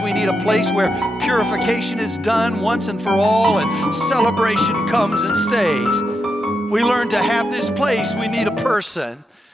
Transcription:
Already playing: A#1 G5
0.11 F#3 C#4 E4 F#5
0.29 F#5
0.48 F#3 C#4 E4 E5
0.66 G5
0.84 B1 F#5
1.02 B5
1.22 F#3 B3 D4 A5
1.39 G5
1.58 F#3 B3 D4 F#5
1.98 F#2
2.33 F#3 B3 D4
2.71 F#3 B3 D4
3.06 G2 G5
3.24 A5
3.44 E3 B3 D4 B5
3.62 C#6
3.82 E3 B3 D4 D6
4.01 C#6
4.19 G2 B5
4.37 D6
4.56 E3 B3 D4 E6
4.74 C#6
4.95 E3 B3 D4 D6
5.12 E6
5.30 G#2 F6
5.47 C#6
5.66 G#3 B3 D4 D6
5.86 E6
6.07 G#3 B3 D4
6.24 D6
6.43 G#2 C#6
6.82 G#3 B3 D4 B5
7.12 A5
7.21 G#3 B3 D4 B5
7.40 G#5
7.59 G2 D5
7.88 E5
7.98 E3 A#3 E4 F#5
8.17 G5
8.37 E3 A#3 E4 E5
8.57 D5

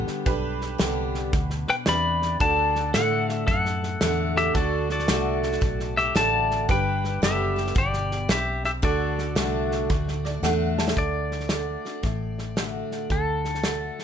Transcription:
Already playing: D3 G3 B3 D4 G4 B4
0.07 snare
0.26 B1 G2 D4 G4 B4, kick, snare
0.61 snare
0.78 C2 D3 G3 B3 G4, snare, hi-hat pedal
1.15 snare
1.32 D2 B2, kick, snare
1.50 snare
1.68 B4 G5, muted fingered electric bass stroke, snare
1.86 E2 C3 D4 G4 B4 D5 B5, snare, hi-hat pedal
2.22 snare
2.40 D2 D3 D4 F#4 A4 D5 A5, kick, snare
2.75 snare
2.94 A2 D3 A3 D4 F#4 A4 F#5, snare, hi-hat pedal
3.29 snare
3.47 F#2 A2 A4 F#5, kick, snare
3.66 snare
3.83 snare
4.01 E2 D3 A3 D4 F#4, snare, hi-hat pedal
4.37 G4 E5, snare
4.54 D2 D3 D4 F#4 A4 D5, kick, snare
4.90 F#4 D5, snare
4.99 snare
5.08 C2 D3 A3 D4 F#4, snare, hi-hat pedal
5.43 snare
5.52 snare
5.61 B1 A2, kick, snare
5.80 snare
5.97 G4 E5, snare
6.15 A1 D3 A3 D4 F#4 D5 A5, snare, hi-hat pedal
6.51 snare
6.69 G1 G2 D4 G4 B4 G5, kick, snare
7.04 snare
7.22 F#1 D3 G3 B3 G4 E5, snare, hi-hat pedal
7.56 B3 G4, snare
7.67 snare
7.75 G1 B2 D5, kick, snare
7.79 G4
7.93 snare
8.11 snare
8.29 B1 C4 G4 E5, snare, hi-hat pedal
8.64 G4 E5, snare
8.82 D2 D3 D4 F#4 A4 D5, kick, snare
9.18 snare
9.35 C2 D3 A3 D4 F#4, snare, hi-hat pedal
9.72 snare
9.89 D2 A2, kick, snare
10.08 snare
10.25 D5, snare
10.42 E2 D3 A3 D4 F#4 F#5, snare, hi-hat pedal
10.78 A5, snare
10.88 snare
10.96 D2 D3 D5, kick, snare
11.31 snare
11.40 snare
11.49 D3 A3 D4 F#4, snare, hi-hat pedal
11.85 D4 F#4, snare
12.03 A1 A2, kick, snare
12.38 snare
12.56 D3 A3 D4 F#4, snare, hi-hat pedal
12.92 snare
13.10 D2 D3 A4, kick, snare
13.45 snare
13.55 snare
13.63 D3 A3 D4 F#4, snare, hi-hat pedal
13.99 snare

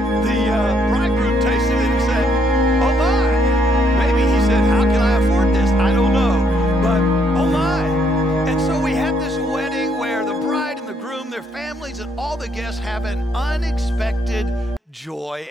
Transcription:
Already playing: A#1 C4 D#4 A#4 C5 G#5
0.08 G#3
1.17 A#3
2.22 C4
3.30 A#3
4.37 G#3
5.39 G3
6.46 F3
7.49 D#3
10.62 A#1 A#3 G5
10.81 F4
11.79 D5

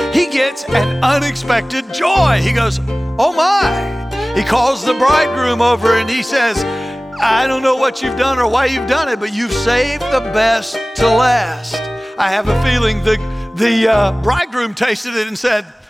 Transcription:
Already playing: D2 D4 G4 A#4
0.00 D4 A#4 D5
0.41 D4 G4 D5
0.67 F1 C4 F4 A4 C5
0.72 C5
1.43 C4 F4 A4 C5
1.89 C4 F4 C5
2.15 C2 C4 F4 A4 C5
2.87 C4 F4 A4 C5
3.33 C4 F4 C5
3.60 A#1 A#3 D4 F4 G4 A#4
3.66 G4
4.11 D4 A#4
4.34 D4 F4 G4 A#4
4.82 D#4 F4 A#4
4.87 C5
5.07 F2 D4 F4 G4 A#4
5.13 F4 D5
5.81 D4 F4 G4 A#4 C5
5.86 F4
6.29 D4 F4 A#4
6.55 G1 D4 F4 G4 A#4
7.29 D4 F4 G4 A#4
7.34 A4
7.77 D4 F4 A#4
8.03 D2 D4 F4 G4 A#4
8.76 D4 F4 G4 A#4
9.49 G1 G4 A#4 D5
9.55 D4 A#4
10.00 F4 D5
10.24 D#4 G4 A#4 D5
10.72 D#4 G4 D#5
10.98 A#1 D#4 G4 A#4 D5 F5
11.55 D#5
11.71 D#4 G4 A#4 D#5
12.20 D#4 G4
12.45 F1 C4 F4 A4 C5
12.49 F4 C5
13.18 C4 F4 A4 C5
13.66 C4 F4 C5
13.93 C2 C4 F4 A4 C5

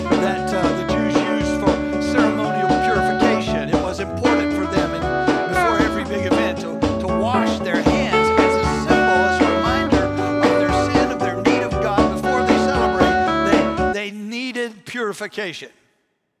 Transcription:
Already playing: D3
0.05 F4
0.10 D2 A3 D4 F#4 C#5, snare, closed hi-hat
0.37 D2 A3 D4 F#4 C#5, closed hi-hat
0.50 E4, closed hi-hat
0.63 C#2 A3 D4 F#4 C#5, kick, snare, closed hi-hat
0.88 B1 A3 D4 F#4 C#5, kick, closed hi-hat
1.14 A3 D4 F#4 C#5, snare, closed hi-hat
1.40 A1 A3 D4 F#4 C#5, kick, closed hi-hat
1.53 C#2
1.67 D2 D3 A3 D4 F#4 C#5, kick, snare, closed hi-hat
1.92 A3 D4 F#4 C#5, closed hi-hat
2.05 E2, closed hi-hat
2.17 A1 A3 D4 F#4 C#5, snare, closed hi-hat
2.44 D3 A3 D4 F#4 C#5, closed hi-hat
2.69 D2 A3 D4 F#4 C#5, kick, snare, closed hi-hat
2.95 C#2 A3 D4 F#4 C#5, kick, closed hi-hat
3.20 A1 A3 D4 F#4 C#5, snare, closed hi-hat
3.47 D3 A3 D4 F#4 E5, kick, closed hi-hat
3.73 E2 E3 B3 E4 G#4 D5, kick, snare, closed hi-hat
3.99 B3 E4 G#4 E5, closed hi-hat
4.12 F#2
4.24 E2 B3 D4 E4 G#4 D5, snare, closed hi-hat
4.50 E2 B3 E4 G#4 D5, closed hi-hat
4.63 E4, closed hi-hat
4.76 D2 B3 E4 G#4 D5, kick, snare, closed hi-hat
5.01 C#2 B3 E4 F#4 G#4 D5, kick, closed hi-hat
5.27 B3 E4 G#4 D5, snare, closed hi-hat
5.53 D2 B3 E4 G#4 C#5, kick, closed hi-hat
5.66 D#2
5.79 E2 E3 A3 E4 G4 C#5, kick, snare, closed hi-hat
6.00 C4
6.05 A3 C#4 E4 G4 C#5, closed hi-hat
6.18 F#2, closed hi-hat
6.31 E2 A3 E4 G4 C#5, snare, closed hi-hat
6.56 E3 A3 E4 G4 C#5, closed hi-hat
6.82 F#2 A3 E4 G4 C#5, kick, snare, closed hi-hat
6.95 E2
7.08 A3 E4 G4 C#5, kick, closed hi-hat
7.21 G2
7.34 A3 E4 G4 C#5 E5
7.47 E2, snare
7.60 E3 A3 E4 G4 C#5
7.74 snare
7.85 D2 D3 A3 D4 F#4 C#5, kick, snare, crash
8.11 D3 A3 C#4 D4 F#4 A4, closed hi-hat
8.24 E2, snare
8.37 D3 A3 C#4 D4 F#4 A4 C#5, finger snap, snare, closed hi-hat
8.63 D2 D3 A3 C#4 D4 F#4 A4, kick, closed hi-hat
8.89 A3 D4 F#4 D5, kick, snare, closed hi-hat
9.14 E2 A3 D4 F#4 C#5, closed hi-hat
9.40 A3 C#4 D4 F#4 A4 C#5, finger snap, snare, closed hi-hat
9.45 E4
9.65 F#1 A3 D4 F#4 C#5, kick, closed hi-hat
9.87 C#4
9.92 G1 G2 B3 F#4 G4 D5, kick, snare, closed hi-hat
9.96 D4
10.17 D3 B3 F#4 G4 D5, closed hi-hat
10.31 A1
10.43 D3 B3 D4 F#4 G4 B4 D5, finger snap, snare, closed hi-hat
10.68 G1 D3 B3 F#4 G4 D5, kick, closed hi-hat
10.94 B3 F#4 G4 D5, kick, snare, closed hi-hat
11.08 muted fingered electric bass stroke
11.20 A1 B3 F#4 G4 D5, closed hi-hat
11.45 B3 D4 F#4 G4 B4 D5, finger snap, snare, closed hi-hat
11.71 C#2 B3 F#4 G4 D5, kick, closed hi-hat
11.98 D2 D3 A3 D4 F#4 C#5, kick, snare, closed hi-hat
12.22 D3 A3 C#4 D4 F#4 C#5, closed hi-hat
12.37 E2, snare
12.48 D3 A3 C#4 D4 F#4 C#5, finger snap, snare, closed hi-hat
12.74 D2 D3 A3 C#4 D4 F#4 D5, kick, closed hi-hat
13.00 E2 A3 D4 F#4 C#5, kick, snare, closed hi-hat
13.26 D2 A3 D4 E4 F#4 C#5, closed hi-hat
13.52 A3 D4 F#4 C#5, finger snap, snare, closed hi-hat
13.77 D#2 A3 D4 F#4 C#5, kick, closed hi-hat

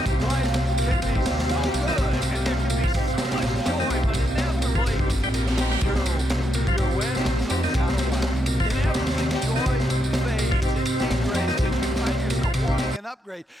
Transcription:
Already playing: C4 G4 F5
0.06 C2 C3 C4 D#4 G4, kick, ride, tambourine
0.20 snare, tambourine
0.30 C3, snare, ride, tambourine
0.43 snare, tambourine
0.54 C3, snare, ride, tambourine
0.67 tambourine
0.78 A#2, ride, tambourine
0.91 F3, kick, tambourine
1.02 G1 C3, ride, tambourine
1.15 C3 C4 D#4 G4, kick, tambourine
1.26 D#2 C4 D#4 G4, snare, ride, tambourine
1.39 snare, ride, tambourine
1.49 snare, ride, tambourine
1.63 C4 D#4 G4, snare, ride, tambourine
1.74 C2, snare, ride, tambourine
1.88 D#3, snare, tambourine
1.98 C2 C3 C4 D#4 G4, kick, ride, tambourine
2.11 snare, tambourine
2.22 C3, ride, tambourine
2.35 tambourine
2.46 C3, snare, ride, tambourine
2.59 tambourine
2.70 A#2, ride, tambourine
2.83 F3, kick, tambourine
2.94 C3 C4 D#4 G4, kick, ride, tambourine
3.07 C3, tambourine
3.18 snare, ride, tambourine
3.24 snare, ride
3.31 A#1 C4 D#4 G4, snare, ride, tambourine
3.37 snare, ride
3.42 A#1, snare, ride, tambourine
3.56 snare, tambourine
3.66 F2 C4 D#4 G4, snare, ride, tambourine
3.80 D#3, tambourine
3.90 C2 C3 C4 D#4 G4, ride, tambourine
4.03 kick, tambourine
4.14 C3, kick, ride, tambourine
4.28 tambourine
4.38 C3, snare, ride, tambourine
4.51 tambourine
4.62 A#2, ride, tambourine
4.75 F3, kick, tambourine
4.86 G1 C3, ride, tambourine, reverse cymbal
4.99 C3 C4 D#4 G4, kick, tambourine
5.10 kick, ride, tambourine
5.23 A#1 G3, tambourine
5.34 A#2, ride, tambourine
5.47 snare, tambourine
5.58 C4 D#4 G4, snare, ride, tambourine
5.71 G3, snare, tambourine
5.81 C2 C3 C4 D#4 G4 D#5, kick, ride, tambourine
5.95 snare, tambourine
6.06 C3, ride, tambourine
6.19 tambourine
6.30 C3, snare, ride, tambourine
6.43 tambourine
6.54 A#2, ride, tambourine
6.67 F3, kick, tambourine
6.78 C3 C4 D#4 G4, kick, ride, tambourine
6.91 C3, tambourine
7.01 ride, tambourine
7.15 A#1 C4 D#4 G4, snare, tambourine
7.25 A#1, snare, ride, tambourine
7.39 snare, tambourine
7.50 F2 C4 D#4 G4, snare, ride, tambourine
7.63 D#3, snare, tambourine
7.74 C2 C3 C4 D#4 G4, kick, ride, tambourine
7.88 snare, tambourine
7.98 C3, snare, ride, tambourine
8.12 snare, tambourine
8.22 C3, snare, ride, tambourine
8.36 tambourine
8.46 A#2, ride, tambourine
8.60 F3, kick, tambourine
8.70 G1 C3, ride, tambourine
8.84 C3 C4 D#4 G4, kick, tambourine
8.94 D#2 C4 D#4 G4, snare, ride, tambourine
9.07 snare, ride, tambourine
9.18 snare, ride, tambourine
9.31 C4 D#4 G4, snare, ride, tambourine
9.41 C2, snare, ride, tambourine
9.56 D#3, snare, tambourine
9.66 C2 C3 C4 D#4 G4, kick, ride, tambourine
9.80 snare, tambourine
9.90 C3, ride, tambourine
10.04 tambourine
10.13 C3, snare, ride, tambourine
10.28 tambourine
10.39 A#2, ride, tambourine
10.51 F3, kick, tambourine
10.62 C3 C4 D#4 G4, kick, ride, tambourine
10.76 C3, tambourine
10.86 ride, tambourine
11.00 A#1 C4 D#4 G4, snare, tambourine
11.10 A#1, snare, ride, tambourine
11.24 snare, tambourine
11.34 F2 C4 D#4 G4, snare, ride, tambourine
11.48 D#3, snare, tambourine
11.58 C2 C3 C4 D#4 G4, kick, ride, tambourine
11.71 snare, tambourine
11.82 C3, snare, ride, tambourine
11.96 snare, tambourine
12.06 C3, snare, ride, tambourine
12.20 tambourine
12.30 A#2, ride, tambourine
12.43 F3, kick, tambourine
12.54 C2 C3, ride, tambourine
12.67 C3 C4 D#4 G4, kick, tambourine
12.78 C4 D#4 G4, snare, ride, tambourine
12.91 tambourine

